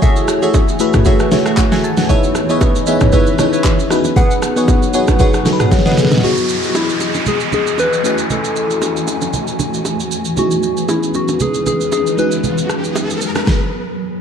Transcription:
Already playing: ambient pad E3 A3 F#4 G#5, fm electric piano A3 E4 F#4 G#4 C#5
0.02 synth pluck F#4 G#4 A4 E5, kick, low conga, shaker
0.16 shaker
0.28 cross-stick, shaker
0.42 fm electric piano A3 E4 F#4 G#4 C#5, synth pluck F#4 G#4 A4 E5, shaker
0.54 kick, high bongo, shaker
0.69 shaker
0.80 fm electric piano A3 E4 F#4 G#4 B4, synth pluck F#4 G#4 A4 E5, shaker
0.94 kick, cross-stick, mid tom, low bongo, shaker
1.05 fm electric piano A3 E4 F#4 G#4 C#5, synth pluck F#4 G#4 A4 E5, kick, low conga, shaker
1.20 cross-stick, shaker
1.32 fm electric piano A3 E4 F#4 G#4 C#5, snare, low bongo, low conga, shaker
1.46 synth pluck F#4 G#4 A4 E5, cross-stick, shaker
1.57 fm electric piano F#5, kick, clap, high bongo, shaker
1.71 synth pluck F#4 G#4 A4 E5, fm electric piano G#5, snare, shaker
1.84 fm electric piano A5, shaker
1.97 fm electric piano F#5, snare, low bongo, shaker
2.09 fm electric piano B3 D#4 E4 G#4 C#5, ambient pad C#4 B4, synth pluck B4 C#5 E5, kick, low conga, shaker
2.24 shaker
2.35 cross-stick, shaker
2.49 fm electric piano B3 E4 G#4 C#5 D#5, synth pluck B4 C#5 E5, shaker
2.61 kick, high bongo, shaker
2.76 shaker
2.87 fm electric piano B3 D#4 E4 G#4 E5, synth pluck B4 C#5 E5, shaker
3.01 kick, cross-stick, mid tom, low bongo, shaker
3.12 fm electric piano B3 D#4 E4 G#4 C#5, synth pluck B4 C#5 E5, kick, low conga, shaker
3.27 shaker
3.39 fm electric piano B3 D#4 E4 G#4 C#5, cross-stick, low bongo, low conga, shaker
3.53 synth pluck B4 C#5 E5, shaker
3.64 kick, clap, high bongo, shaker
3.79 shaker
3.90 ambient pad F#3 B3 G#4, fm electric piano B3 D#4 F#4 G#4 B4, cross-stick, shaker
4.04 low bongo, shaker
4.16 synth pluck G#4 B4 F#5, kick, low conga, shaker
4.31 shaker
4.42 cross-stick, shaker
4.56 fm electric piano B3 D#4 F#4 G#4 C#5, synth pluck G#4 B4 F#5, shaker
4.68 kick, high bongo, shaker
4.83 shaker
4.94 fm electric piano B3 D#4 F#4 G#4 C#5, synth pluck G#4 B4 F#5, shaker
5.08 kick, cross-stick, low bongo, shaker
5.19 fm electric piano B3 D#4 F#4 G#4 C#5, synth pluck G#4 B4 F#5, kick, low conga, shaker
5.34 cross-stick, shaker
5.45 fm electric piano B3 D#4 F#4 G#4 A4, snare, low bongo, low conga, shaker
5.52 fm electric piano B4
5.59 synth pluck G#4 B4 F#5, cross-stick, mid tom, shaker
5.71 fm electric piano F#5, kick, snare, high bongo, shaker
5.79 snare
5.85 synth pluck G#4 B4 F#5, fm electric piano D#5, snare, shaker
5.92 snare
5.98 snare, shaker
6.05 snare
6.11 fm electric piano B4, snare, low bongo, shaker
6.18 snare
6.22 ambient pad E3 D#5 G#5, fm electric piano B3 E4 F#4 G#4 D#5, soft synth lead F#4, downlifter, low conga, shaker
6.37 shaker
6.49 shaker
6.63 shaker
6.69 soft synth lead F#4
6.75 soft synth lead E4, high bongo, shaker
6.89 shaker
7.00 high bongo, shaker
7.14 low bongo, shaker
7.26 soft synth lead G#4, low conga, shaker
7.40 shaker
7.52 soft synth lead G#4, high bongo, low bongo, low conga, shaker
7.67 shaker
7.78 soft synth lead B4, high bongo, shaker
7.93 shaker
8.03 fm electric piano A3 C#4 E4 F#4 G#5, ambient pad A3 F#4, soft synth lead B4, shaker
8.18 shaker
8.30 soft synth lead A4, low conga, shaker
8.44 shaker
8.56 shaker
8.71 shaker
8.82 high bongo, shaker
8.97 shaker
9.07 high bongo, shaker
9.22 low bongo, shaker
9.33 low conga, shaker
9.47 shaker
9.59 high bongo, low bongo, low conga, shaker
9.74 shaker
9.85 high bongo, shaker
10.00 shaker
10.12 shaker
10.25 shaker
10.36 fm electric piano B3 C#4 D#4 E4 G#4, ambient pad C#4 B4, soft synth lead F#4, riser, low conga, shaker
10.51 shaker
10.63 shaker
10.77 shaker
10.89 soft synth lead E4, high bongo, shaker
11.03 shaker
11.14 soft synth lead F#4, high bongo, shaker
11.28 low bongo, shaker
11.40 soft synth lead G#4, low conga, shaker
11.54 shaker
11.66 soft synth lead G#4, high bongo, low bongo, low conga, shaker
11.81 shaker
11.92 soft synth lead G#4, high bongo, shaker
12.07 shaker
12.17 fm electric piano G#3 B3 D#4 F#4 G#4, soft synth lead B4, shaker
12.32 shaker
12.44 low conga, shaker
12.58 shaker
12.70 cross-stick, shaker
12.84 shaker
12.96 high bongo, shaker
13.10 shaker
13.21 shaker
13.35 cross-stick, low bongo, shaker
13.47 kick, snare

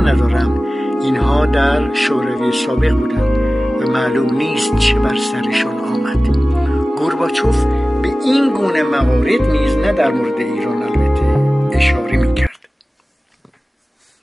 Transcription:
0.03 fm bass C#2, vibraphone G#3 C4 C#4 D#4 F4
0.31 flugelhorn F4
0.45 flugelhorn G#4
1.21 fm bass B1, vibraphone A#3 B3 C#4 D#4 F#4, ambient pad A#4 D#5 C#6
2.39 flugelhorn A#4
2.78 fm bass B1, vibraphone A#3 B3 C#4 D#4 F4
3.16 fm bass G#1, vibraphone G#3 A#3 C4 D#4 G4, flugelhorn C5, ambient pad G5 C6
3.82 flugelhorn A#4
4.35 flugelhorn G#4
4.71 fm bass A1, vibraphone A3 B3 C#4 E4, ambient pad B4 G#5 C#6
4.76 vibraphone G#4
5.52 flugelhorn E4
5.89 vibraphone A3 B3 C#4 E4 B4
6.15 fm bass B1
6.28 fm bass C#2, vibraphone C4 C#4 D#4 F4 G#4
6.53 flugelhorn F4
6.67 flugelhorn G#4
7.44 fm bass B1, vibraphone B3 C#4 D#4 F#4 A4, ambient pad A#4 D#5 C#6
7.54 vibraphone A#4
8.61 flugelhorn A#4
9.00 fm bass B1, vibraphone B3 C#4 D#4 F#4 G#4
9.39 fm bass G#1, vibraphone G#3 C4 D#4 G4 A#4, flugelhorn C5, ambient pad G5 C6
10.03 flugelhorn A#4
10.57 flugelhorn G#4
10.94 fm bass C#2, vibraphone G#3 C#4 D#4 F4 C5, ambient pad C5 F5 D#6
11.21 fm bass C#2
11.35 fm bass C#3
11.74 fm bass C#2, flugelhorn F4
12.12 fm bass A#1, vibraphone G#3 C#4 D#4 F4
12.16 vibraphone C5
12.38 fm bass C2

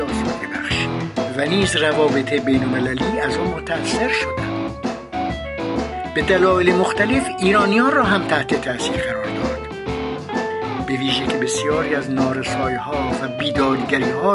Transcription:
0.08 upright bass D2, overdriven electric guitar D3 A3 C4 F#4, clean electric guitar A3, ride
0.24 upright bass G2, clean electric guitar C4, muted overdriven electric guitar stroke, kick, snare, ride
0.41 clean electric guitar D4
0.54 upright bass D#2, muted overdriven electric guitar stroke, ride
0.70 upright bass E1, overdriven electric guitar E3 B3 D4 G#4, kick, ride
1.00 upright bass G#1, muted overdriven electric guitar stroke, snare, ride
1.16 upright bass G#1, clean electric guitar E5, muted overdriven electric guitar stroke, snare, ride
1.46 upright bass B1, overdriven electric guitar E3 B3 D4 G#4, clean electric guitar D5, ride
1.62 upright bass A1, clean electric guitar D5, muted overdriven electric guitar stroke, kick, ride
1.91 upright bass E1, overdriven electric guitar E3 B3 D4 G#4, clean electric guitar E5, snare, ride
2.08 upright bass A1, muted overdriven electric guitar stroke, snare, ride
2.37 upright bass G#1, muted overdriven electric guitar stroke, snare, ride
2.53 upright bass A1, overdriven electric guitar A2 G3 C#4 E4, kick, closed hi-hat
2.83 upright bass C#2, muted overdriven electric guitar stroke, closed hi-hat
2.99 upright bass C#2, clean electric guitar A4, muted overdriven electric guitar stroke, snare, closed hi-hat
3.29 upright bass E2, overdriven electric guitar A2 G3 C#4 E4, clean electric guitar A4, closed hi-hat
3.45 upright bass D2, clean electric guitar G4, muted overdriven electric guitar stroke, kick, closed hi-hat
3.74 upright bass A1, overdriven electric guitar A2 G3 C#4 E4, closed hi-hat
3.90 upright bass D2, clean electric guitar A4, muted overdriven electric guitar stroke, snare, closed hi-hat
4.20 upright bass E2, clean electric guitar C5, muted overdriven electric guitar stroke, closed hi-hat
4.37 upright bass A1, overdriven electric guitar A2 G3 C#4 E4, clean electric guitar C#5, kick, closed hi-hat
4.66 upright bass C#2, muted overdriven electric guitar stroke, closed hi-hat
4.83 muted overdriven electric guitar stroke, snare, closed hi-hat
5.13 upright bass E2, overdriven electric guitar A2 G3 C#4 E4, harmonica F#5, closed hi-hat
5.29 upright bass D2, harmonica E5, muted overdriven electric guitar stroke, kick, closed hi-hat
5.45 harmonica C#5
5.58 upright bass A1, overdriven electric guitar A2 G3 C#4 E4, harmonica B4, closed hi-hat
5.74 upright bass D2, harmonica A4, muted overdriven electric guitar stroke, snare, closed hi-hat
5.92 harmonica F#4
6.04 upright bass E2, harmonica E4, muted overdriven electric guitar stroke, closed hi-hat
6.20 upright bass D2, overdriven electric guitar D3 A3 C4 F#4, harmonica A4, kick, closed hi-hat
6.50 upright bass F#2, muted overdriven electric guitar stroke, snare, closed hi-hat
6.66 clean electric guitar A4, muted overdriven electric guitar stroke, snare, closed hi-hat
6.95 upright bass A2, overdriven electric guitar D3 A3 C4 F#4, closed hi-hat
7.12 upright bass G2, clean electric guitar F#4, muted overdriven electric guitar stroke, kick, closed hi-hat
7.41 upright bass D2, overdriven electric guitar D3 A3 C4 F#4, closed hi-hat
7.57 upright bass G2, clean electric guitar A4, muted overdriven electric guitar stroke, snare, closed hi-hat
7.87 upright bass G#1, muted overdriven electric guitar stroke, closed hi-hat
8.03 upright bass A1, overdriven electric guitar A2 G3 C#4 E4, clean electric guitar G4, kick, closed hi-hat
8.33 upright bass C#2, muted overdriven electric guitar stroke, closed hi-hat
8.49 upright bass C#2, muted overdriven electric guitar stroke, snare, closed hi-hat
8.79 upright bass E2, overdriven electric guitar A2 G3 C#4 E4, harmonica C5, closed hi-hat
8.95 upright bass D2, muted overdriven electric guitar stroke, kick, closed hi-hat
9.24 upright bass A1, overdriven electric guitar A2 G3 C#4 E4, harmonica A4, closed hi-hat
9.40 upright bass D2, harmonica C5, muted overdriven electric guitar stroke, kick, snare, closed hi-hat
9.56 harmonica A4
9.71 upright bass C#2, harmonica G4, muted overdriven electric guitar stroke, closed hi-hat
9.86 upright bass D2, overdriven electric guitar D3 A3 C4 F#4, harmonica A4, kick, closed hi-hat
10.16 upright bass F#2, muted overdriven electric guitar stroke, snare, closed hi-hat
10.29 upright bass F#2, clean electric guitar G#4, muted overdriven electric guitar stroke
10.34 clean electric guitar A4, snare, closed hi-hat
10.62 upright bass A2, overdriven electric guitar D3 A3 C4 F#4, clean electric guitar F#4, closed hi-hat
10.79 upright bass G2, muted overdriven electric guitar stroke, kick, closed hi-hat
11.08 upright bass D2, overdriven electric guitar D3 A3 C4 F#4, closed hi-hat
11.24 upright bass G2, clean electric guitar A4, muted overdriven electric guitar stroke, snare, closed hi-hat
11.54 upright bass A2, clean electric guitar C5, muted overdriven electric guitar stroke, closed hi-hat
11.70 upright bass D2, overdriven electric guitar D3 A3 C4 F#4, clean electric guitar D5, kick, closed hi-hat
12.00 upright bass F#2, muted overdriven electric guitar stroke, closed hi-hat
12.17 upright bass F#2, muted overdriven electric guitar stroke, snare, closed hi-hat
12.46 upright bass A2, overdriven electric guitar D3 A3 C4 F#4, harmonica C#5 D#5 F#5, closed hi-hat
12.63 upright bass G2, muted overdriven electric guitar stroke, kick, closed hi-hat
12.79 harmonica A5
12.92 upright bass D2, overdriven electric guitar D3 A3 C4 F#4, harmonica F#5, closed hi-hat
13.08 upright bass G2, harmonica E5, muted overdriven electric guitar stroke, snare, closed hi-hat
13.26 harmonica D#5
13.39 upright bass A2, muted overdriven electric guitar stroke, closed hi-hat
13.43 harmonica D5
13.55 upright bass D2, overdriven electric guitar D3 A3 C4 F#4, harmonica A4, kick, closed hi-hat
13.84 upright bass F#2, muted overdriven electric guitar stroke, snare, closed hi-hat
14.01 upright bass F#2, clean electric guitar A4, muted overdriven electric guitar stroke, snare, closed hi-hat

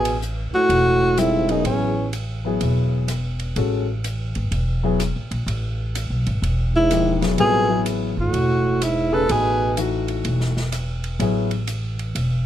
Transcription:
Already playing: upright bass A1, trombone B2, alto saxophone G#4
0.05 ride
0.22 hi-hat pedal
0.53 trombone A2, alto saxophone F#4, muted upright bass stroke
0.69 upright bass E1, ride
1.17 trombone G#2, grand piano G3 C4 F4 A4, alto saxophone E4, cross-stick, hi-hat pedal, ride
1.49 trombone F#2, grand piano F#3 B3 E4 G#4, alto saxophone D#4, ride
1.65 upright bass A1, trombone E2, alto saxophone C#4, ride
2.13 hi-hat pedal, ride
2.45 grand piano F#3 B3 E4 G#4
2.61 upright bass E1, ride
3.08 cross-stick, hi-hat pedal, ride
3.40 ride
3.56 upright bass A1, grand piano G#3 C#4 F#4 A4, ride
4.04 hi-hat pedal, ride
4.35 upright bass G#1, ride
4.51 upright bass E1, ride
4.83 grand piano F#3 B3 E4 G#4
5.00 cross-stick, hi-hat pedal, ride
5.16 upright bass A1
5.31 upright bass A#1, ride
5.46 upright bass A1, ride
5.95 hi-hat pedal, ride
6.10 upright bass B1
6.26 upright bass G#1, ride
6.42 upright bass E1, ride
6.74 trombone G#2, alto saxophone E4
6.90 grand piano F3 A#3 D#4 G4, cross-stick, hi-hat pedal, ride
7.21 grand piano F#3 B3 E4 G#4, snare, ride
7.38 upright bass A1, trombone B2, grand piano G3 C4 F4 A4, alto saxophone G#4, ride
7.69 grand piano F#3 B3 E4 G#4
7.86 hi-hat pedal, ride
8.17 upright bass G#1, trombone A2, alto saxophone F#4
8.33 upright bass E1, ride
8.82 trombone G#2, alto saxophone E4, cross-stick, hi-hat pedal, ride
9.12 trombone C#3, grand piano A3 D#4 G#4 B4, alto saxophone A4
9.28 upright bass A1, trombone B2, ride
9.32 alto saxophone G#4
9.77 grand piano E3 A3 D#4 F#4, hi-hat pedal, ride
10.08 ride
10.25 upright bass E1, ride
10.40 snare
10.57 snare
10.72 cross-stick, hi-hat pedal, ride
11.04 ride
11.19 upright bass A1, grand piano F#3 B3 E4 G#4, ride
11.51 ride
11.67 hi-hat pedal, ride
11.99 ride
12.15 upright bass E1, ride

